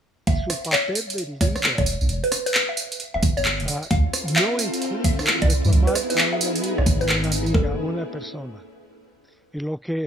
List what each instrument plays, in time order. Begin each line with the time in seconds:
0.27 sub bass F#1, synth pluck E5, kick, closed hi-hat, tambourine
0.50 cross-stick, open hi-hat, tambourine
0.65 closed hi-hat, tambourine
0.73 synth pluck C#5, clap, tambourine
0.95 open hi-hat, tambourine
1.10 closed hi-hat, tambourine
1.18 closed hi-hat, tambourine
1.41 synth pluck C#5, kick, open hi-hat, tambourine
1.56 cross-stick, tambourine
1.64 clap, tambourine
1.78 sub bass E1, synth pluck C#5, kick, closed hi-hat
1.86 open hi-hat, tambourine
2.01 sub bass B1, tambourine
2.09 sub bass E1, closed hi-hat, tambourine
2.24 synth pluck B4, open hi-hat
2.32 cross-stick, open hi-hat, tambourine
2.46 synth pluck B4, closed hi-hat, tambourine
2.54 clap, tambourine
2.69 synth pluck E5
2.77 open hi-hat, tambourine
2.92 closed hi-hat, tambourine
3.00 closed hi-hat, tambourine
3.14 sub bass D1, synth pluck E5
3.23 kick, open hi-hat, tambourine
3.37 sub bass G1, synth pluck C#5, tambourine
3.45 clap, tambourine
3.60 sub bass E1, closed hi-hat
3.68 open hi-hat, tambourine
3.83 tambourine
3.91 sub bass D2, string machine C4 E4 F4 A4, synth pluck F5, kick, closed hi-hat, tambourine
4.13 cross-stick, open hi-hat, tambourine
4.28 closed hi-hat, tambourine
4.36 synth pluck E5, clap, tambourine
4.59 open hi-hat, tambourine
4.74 closed hi-hat, tambourine
4.82 closed hi-hat, tambourine
5.04 synth pluck E5, kick, open hi-hat, tambourine
5.19 cross-stick, tambourine
5.27 clap, tambourine
5.42 sub bass C2, synth pluck D5, kick, closed hi-hat
5.50 open hi-hat, tambourine
5.65 sub bass G2, tambourine
5.73 sub bass C#2, string machine B3 D#4 G#4, closed hi-hat, tambourine
5.87 synth pluck B4, open hi-hat
5.95 cross-stick, open hi-hat, tambourine
6.10 synth pluck B4, closed hi-hat, tambourine
6.18 clap, tambourine
6.33 synth pluck E5
6.41 open hi-hat, tambourine
6.56 closed hi-hat, tambourine
6.64 closed hi-hat, tambourine
6.78 sub bass B1, synth pluck C#5, cross-stick
6.86 sub bass G#1, kick, open hi-hat, tambourine
7.01 synth pluck B4, tambourine
7.09 clap, tambourine
7.24 closed hi-hat
7.32 open hi-hat, tambourine
7.46 tambourine
7.54 sub bass F#1, string machine A3 C#4 E4 G#4, synth pluck A4, kick